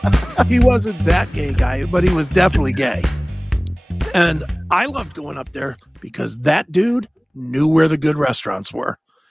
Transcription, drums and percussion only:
0, 0, Header, 1, 2, 480
1, 0, Start_track
1, 0, Tempo, 484653
1, 1570, Time_signature, 4, 2, 24, 8
1, 8582, End_track
2, 0, Start_track
2, 0, Title_t, "Drums"
2, 122, Note_on_c, 9, 42, 64
2, 132, Note_on_c, 9, 36, 122
2, 140, Note_on_c, 9, 38, 122
2, 150, Note_on_c, 9, 39, 91
2, 221, Note_off_c, 9, 42, 0
2, 231, Note_off_c, 9, 36, 0
2, 239, Note_off_c, 9, 38, 0
2, 249, Note_off_c, 9, 39, 0
2, 280, Note_on_c, 9, 38, 39
2, 378, Note_on_c, 9, 46, 62
2, 379, Note_off_c, 9, 38, 0
2, 477, Note_off_c, 9, 46, 0
2, 608, Note_on_c, 9, 36, 109
2, 617, Note_on_c, 9, 42, 63
2, 707, Note_off_c, 9, 36, 0
2, 716, Note_off_c, 9, 42, 0
2, 857, Note_on_c, 9, 46, 75
2, 956, Note_off_c, 9, 46, 0
2, 1084, Note_on_c, 9, 42, 69
2, 1091, Note_on_c, 9, 36, 117
2, 1092, Note_on_c, 9, 38, 109
2, 1102, Note_on_c, 9, 39, 89
2, 1183, Note_off_c, 9, 42, 0
2, 1190, Note_off_c, 9, 36, 0
2, 1191, Note_off_c, 9, 38, 0
2, 1201, Note_off_c, 9, 39, 0
2, 1331, Note_on_c, 9, 46, 68
2, 1431, Note_off_c, 9, 46, 0
2, 1568, Note_on_c, 9, 42, 55
2, 1570, Note_on_c, 9, 36, 122
2, 1667, Note_off_c, 9, 42, 0
2, 1669, Note_off_c, 9, 36, 0
2, 1810, Note_on_c, 9, 46, 61
2, 1909, Note_off_c, 9, 46, 0
2, 2039, Note_on_c, 9, 42, 62
2, 2050, Note_on_c, 9, 36, 119
2, 2057, Note_on_c, 9, 38, 110
2, 2067, Note_on_c, 9, 39, 93
2, 2138, Note_off_c, 9, 42, 0
2, 2149, Note_off_c, 9, 36, 0
2, 2156, Note_off_c, 9, 38, 0
2, 2166, Note_off_c, 9, 39, 0
2, 2289, Note_on_c, 9, 46, 74
2, 2388, Note_off_c, 9, 46, 0
2, 2523, Note_on_c, 9, 36, 108
2, 2529, Note_on_c, 9, 42, 65
2, 2622, Note_off_c, 9, 36, 0
2, 2628, Note_off_c, 9, 42, 0
2, 2771, Note_on_c, 9, 46, 66
2, 2870, Note_off_c, 9, 46, 0
2, 3004, Note_on_c, 9, 42, 68
2, 3009, Note_on_c, 9, 36, 110
2, 3013, Note_on_c, 9, 38, 108
2, 3023, Note_on_c, 9, 39, 88
2, 3103, Note_off_c, 9, 42, 0
2, 3108, Note_off_c, 9, 36, 0
2, 3112, Note_off_c, 9, 38, 0
2, 3122, Note_off_c, 9, 39, 0
2, 3249, Note_on_c, 9, 46, 65
2, 3348, Note_off_c, 9, 46, 0
2, 3489, Note_on_c, 9, 36, 127
2, 3489, Note_on_c, 9, 42, 59
2, 3588, Note_off_c, 9, 36, 0
2, 3588, Note_off_c, 9, 42, 0
2, 3728, Note_on_c, 9, 46, 60
2, 3827, Note_off_c, 9, 46, 0
2, 3962, Note_on_c, 9, 42, 62
2, 3971, Note_on_c, 9, 36, 127
2, 3979, Note_on_c, 9, 38, 112
2, 3989, Note_on_c, 9, 39, 98
2, 4061, Note_off_c, 9, 42, 0
2, 4070, Note_off_c, 9, 36, 0
2, 4078, Note_off_c, 9, 38, 0
2, 4088, Note_off_c, 9, 39, 0
2, 4118, Note_on_c, 9, 38, 38
2, 4217, Note_off_c, 9, 38, 0
2, 4220, Note_on_c, 9, 46, 74
2, 4319, Note_off_c, 9, 46, 0
2, 4448, Note_on_c, 9, 36, 94
2, 4457, Note_on_c, 9, 42, 74
2, 4547, Note_off_c, 9, 36, 0
2, 4556, Note_off_c, 9, 42, 0
2, 4700, Note_on_c, 9, 46, 70
2, 4799, Note_off_c, 9, 46, 0
2, 4931, Note_on_c, 9, 42, 72
2, 4934, Note_on_c, 9, 36, 98
2, 4939, Note_on_c, 9, 38, 109
2, 4949, Note_on_c, 9, 39, 89
2, 5030, Note_off_c, 9, 42, 0
2, 5033, Note_off_c, 9, 36, 0
2, 5038, Note_off_c, 9, 38, 0
2, 5048, Note_off_c, 9, 39, 0
2, 5177, Note_on_c, 9, 46, 66
2, 5276, Note_off_c, 9, 46, 0
2, 5409, Note_on_c, 9, 42, 61
2, 5413, Note_on_c, 9, 36, 123
2, 5508, Note_off_c, 9, 42, 0
2, 5512, Note_off_c, 9, 36, 0
2, 5655, Note_on_c, 9, 46, 63
2, 5754, Note_off_c, 9, 46, 0
2, 5887, Note_on_c, 9, 42, 62
2, 5897, Note_on_c, 9, 36, 127
2, 5905, Note_on_c, 9, 38, 120
2, 5915, Note_on_c, 9, 39, 86
2, 5986, Note_off_c, 9, 42, 0
2, 5996, Note_off_c, 9, 36, 0
2, 6004, Note_off_c, 9, 38, 0
2, 6014, Note_off_c, 9, 39, 0
2, 6140, Note_on_c, 9, 46, 69
2, 6239, Note_off_c, 9, 46, 0
2, 6374, Note_on_c, 9, 36, 94
2, 6385, Note_on_c, 9, 42, 67
2, 6473, Note_off_c, 9, 36, 0
2, 6484, Note_off_c, 9, 42, 0
2, 6625, Note_on_c, 9, 46, 66
2, 6724, Note_off_c, 9, 46, 0
2, 6858, Note_on_c, 9, 36, 114
2, 6870, Note_on_c, 9, 38, 60
2, 6957, Note_off_c, 9, 36, 0
2, 6969, Note_off_c, 9, 38, 0
2, 7099, Note_on_c, 9, 45, 99
2, 7198, Note_off_c, 9, 45, 0
2, 7231, Note_on_c, 9, 43, 83
2, 7330, Note_off_c, 9, 43, 0
2, 8582, End_track
0, 0, End_of_file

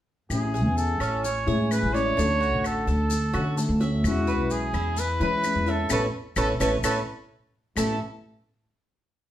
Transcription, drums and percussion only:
0, 0, Header, 1, 2, 480
1, 0, Start_track
1, 0, Key_signature, 3, "major"
1, 0, Tempo, 466200
1, 314, Time_signature, 4, 2, 24, 8
1, 9577, End_track
2, 0, Start_track
2, 0, Title_t, "Drums"
2, 312, Note_on_c, 9, 75, 58
2, 317, Note_on_c, 9, 70, 63
2, 415, Note_off_c, 9, 75, 0
2, 420, Note_off_c, 9, 70, 0
2, 567, Note_on_c, 9, 70, 26
2, 670, Note_off_c, 9, 70, 0
2, 799, Note_on_c, 9, 70, 59
2, 902, Note_off_c, 9, 70, 0
2, 1031, Note_on_c, 9, 75, 58
2, 1042, Note_on_c, 9, 70, 26
2, 1134, Note_off_c, 9, 75, 0
2, 1145, Note_off_c, 9, 70, 0
2, 1283, Note_on_c, 9, 70, 68
2, 1386, Note_off_c, 9, 70, 0
2, 1522, Note_on_c, 9, 70, 24
2, 1625, Note_off_c, 9, 70, 0
2, 1761, Note_on_c, 9, 75, 66
2, 1766, Note_on_c, 9, 70, 66
2, 1864, Note_off_c, 9, 75, 0
2, 1869, Note_off_c, 9, 70, 0
2, 2013, Note_on_c, 9, 70, 26
2, 2116, Note_off_c, 9, 70, 0
2, 2253, Note_on_c, 9, 70, 65
2, 2356, Note_off_c, 9, 70, 0
2, 2495, Note_on_c, 9, 70, 29
2, 2598, Note_off_c, 9, 70, 0
2, 2722, Note_on_c, 9, 75, 61
2, 2728, Note_on_c, 9, 70, 51
2, 2825, Note_off_c, 9, 75, 0
2, 2831, Note_off_c, 9, 70, 0
2, 2965, Note_on_c, 9, 70, 30
2, 3068, Note_off_c, 9, 70, 0
2, 3195, Note_on_c, 9, 70, 77
2, 3298, Note_off_c, 9, 70, 0
2, 3442, Note_on_c, 9, 75, 55
2, 3443, Note_on_c, 9, 70, 26
2, 3545, Note_off_c, 9, 75, 0
2, 3546, Note_off_c, 9, 70, 0
2, 3683, Note_on_c, 9, 70, 67
2, 3786, Note_off_c, 9, 70, 0
2, 3926, Note_on_c, 9, 70, 25
2, 4029, Note_off_c, 9, 70, 0
2, 4162, Note_on_c, 9, 75, 61
2, 4167, Note_on_c, 9, 70, 65
2, 4265, Note_off_c, 9, 75, 0
2, 4270, Note_off_c, 9, 70, 0
2, 4401, Note_on_c, 9, 70, 32
2, 4504, Note_off_c, 9, 70, 0
2, 4639, Note_on_c, 9, 70, 58
2, 4742, Note_off_c, 9, 70, 0
2, 4877, Note_on_c, 9, 70, 29
2, 4883, Note_on_c, 9, 75, 55
2, 4980, Note_off_c, 9, 70, 0
2, 4986, Note_off_c, 9, 75, 0
2, 5115, Note_on_c, 9, 70, 65
2, 5218, Note_off_c, 9, 70, 0
2, 5361, Note_on_c, 9, 70, 23
2, 5464, Note_off_c, 9, 70, 0
2, 5595, Note_on_c, 9, 70, 67
2, 5606, Note_on_c, 9, 75, 61
2, 5698, Note_off_c, 9, 70, 0
2, 5709, Note_off_c, 9, 75, 0
2, 5834, Note_on_c, 9, 70, 25
2, 5937, Note_off_c, 9, 70, 0
2, 6070, Note_on_c, 9, 70, 98
2, 6075, Note_on_c, 9, 75, 83
2, 6173, Note_off_c, 9, 70, 0
2, 6178, Note_off_c, 9, 75, 0
2, 6552, Note_on_c, 9, 70, 79
2, 6552, Note_on_c, 9, 75, 84
2, 6655, Note_off_c, 9, 70, 0
2, 6655, Note_off_c, 9, 75, 0
2, 6800, Note_on_c, 9, 70, 85
2, 6804, Note_on_c, 9, 75, 82
2, 6903, Note_off_c, 9, 70, 0
2, 6907, Note_off_c, 9, 75, 0
2, 7039, Note_on_c, 9, 70, 110
2, 7041, Note_on_c, 9, 75, 98
2, 7142, Note_off_c, 9, 70, 0
2, 7144, Note_off_c, 9, 75, 0
2, 7996, Note_on_c, 9, 75, 84
2, 8001, Note_on_c, 9, 70, 92
2, 8099, Note_off_c, 9, 75, 0
2, 8104, Note_off_c, 9, 70, 0
2, 9577, End_track
0, 0, End_of_file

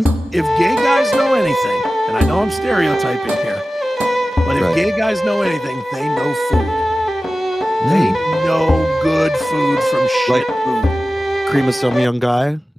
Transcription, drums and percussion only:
0, 0, Header, 1, 3, 480
1, 0, Start_track
1, 0, Tempo, 718219
1, 38, Time_signature, 6, 3, 24, 8
1, 8051, End_track
2, 0, Start_track
2, 0, Title_t, "Riq"
2, 38, Note_on_c, 9, 54, 65
2, 105, Note_off_c, 9, 54, 0
2, 515, Note_on_c, 9, 54, 51
2, 582, Note_off_c, 9, 54, 0
2, 754, Note_on_c, 9, 54, 52
2, 821, Note_off_c, 9, 54, 0
2, 1478, Note_on_c, 9, 54, 64
2, 1545, Note_off_c, 9, 54, 0
2, 1719, Note_on_c, 9, 54, 18
2, 1786, Note_off_c, 9, 54, 0
2, 2199, Note_on_c, 9, 54, 60
2, 2265, Note_off_c, 9, 54, 0
2, 2676, Note_on_c, 9, 54, 58
2, 2743, Note_off_c, 9, 54, 0
2, 8051, End_track
3, 0, Start_track
3, 0, Title_t, "Tombak"
3, 36, Note_on_c, 9, 64, 91
3, 103, Note_off_c, 9, 64, 0
3, 520, Note_on_c, 9, 63, 69
3, 587, Note_off_c, 9, 63, 0
3, 759, Note_on_c, 9, 63, 77
3, 825, Note_off_c, 9, 63, 0
3, 1237, Note_on_c, 9, 63, 71
3, 1304, Note_off_c, 9, 63, 0
3, 1475, Note_on_c, 9, 64, 91
3, 1542, Note_off_c, 9, 64, 0
3, 1721, Note_on_c, 9, 62, 24
3, 1787, Note_off_c, 9, 62, 0
3, 1961, Note_on_c, 9, 63, 69
3, 2027, Note_off_c, 9, 63, 0
3, 2200, Note_on_c, 9, 63, 75
3, 2267, Note_off_c, 9, 63, 0
3, 2682, Note_on_c, 9, 63, 68
3, 2748, Note_off_c, 9, 63, 0
3, 2922, Note_on_c, 9, 64, 82
3, 2989, Note_off_c, 9, 64, 0
3, 3643, Note_on_c, 9, 63, 60
3, 3710, Note_off_c, 9, 63, 0
3, 4123, Note_on_c, 9, 63, 65
3, 4190, Note_off_c, 9, 63, 0
3, 4365, Note_on_c, 9, 64, 88
3, 4432, Note_off_c, 9, 64, 0
3, 4841, Note_on_c, 9, 63, 62
3, 4908, Note_off_c, 9, 63, 0
3, 5085, Note_on_c, 9, 63, 59
3, 5152, Note_off_c, 9, 63, 0
3, 5564, Note_on_c, 9, 63, 59
3, 5631, Note_off_c, 9, 63, 0
3, 5807, Note_on_c, 9, 64, 80
3, 5874, Note_off_c, 9, 64, 0
3, 6286, Note_on_c, 9, 63, 59
3, 6353, Note_off_c, 9, 63, 0
3, 6527, Note_on_c, 9, 63, 66
3, 6594, Note_off_c, 9, 63, 0
3, 7008, Note_on_c, 9, 63, 67
3, 7075, Note_off_c, 9, 63, 0
3, 7241, Note_on_c, 9, 64, 81
3, 7308, Note_off_c, 9, 64, 0
3, 7485, Note_on_c, 9, 62, 21
3, 7551, Note_off_c, 9, 62, 0
3, 7723, Note_on_c, 9, 63, 64
3, 7790, Note_off_c, 9, 63, 0
3, 7961, Note_on_c, 9, 63, 67
3, 8028, Note_off_c, 9, 63, 0
3, 8051, End_track
0, 0, End_of_file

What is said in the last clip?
if, if gay guys know anything and i know i'm stereotyping here but if Right. gay guys know anything they know food they Mm. know good food from shit Like- food. cream of some young guy.